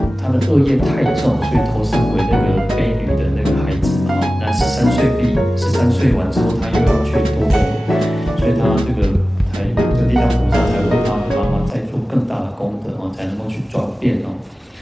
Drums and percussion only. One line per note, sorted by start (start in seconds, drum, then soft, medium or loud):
0.03 brush sweep soft
0.03 kick soft
0.41 snare medium
0.41 hi-hat pedal soft
0.67 snare soft
0.79 brush sweep soft
0.79 kick soft
1.17 snare medium
1.17 hi-hat pedal medium
1.43 snare soft
1.55 brush sweep soft
1.55 kick soft
1.93 snare soft
1.93 hi-hat pedal medium
2.18 snare soft
2.31 brush sweep soft
2.31 kick soft
2.69 snare medium
2.69 hi-hat pedal soft
3.07 brush sweep soft
3.07 kick soft
3.45 snare medium
3.45 hi-hat pedal medium
3.70 snare soft
3.83 brush sweep soft
3.83 kick soft
4.21 snare medium
4.21 hi-hat pedal soft
4.59 brush sweep soft
4.59 kick soft
4.98 snare medium
4.98 hi-hat pedal medium
5.23 snare soft
5.35 brush sweep soft
5.35 kick soft
5.73 snare medium
5.73 hi-hat pedal medium
5.99 snare soft
6.11 brush sweep soft
6.11 kick soft
6.49 hi-hat pedal medium
6.62 snare medium
6.73 snare medium
6.87 brush sweep soft
6.87 kick medium
6.87 crash medium
7.25 snare medium
7.25 hi-hat pedal medium
7.50 kick medium
7.50 crash medium
7.63 brush sweep soft
8.01 snare medium
8.01 hi-hat pedal medium
8.26 snare soft
8.39 brush sweep soft
8.39 kick soft
8.77 snare medium
8.77 hi-hat pedal medium
9.02 kick medium
9.02 snare soft
9.15 brush sweep soft
9.15 kick soft
9.40 kick medium
9.53 snare medium
9.53 hi-hat pedal medium
9.79 snare soft
9.91 brush sweep soft
9.91 kick soft
10.30 snare medium
10.30 hi-hat pedal medium
10.54 snare medium
10.54 ride medium
10.67 brush sweep medium
11.05 snare medium
11.05 hi-hat pedal medium
11.31 snare soft
11.43 brush sweep soft
11.43 kick soft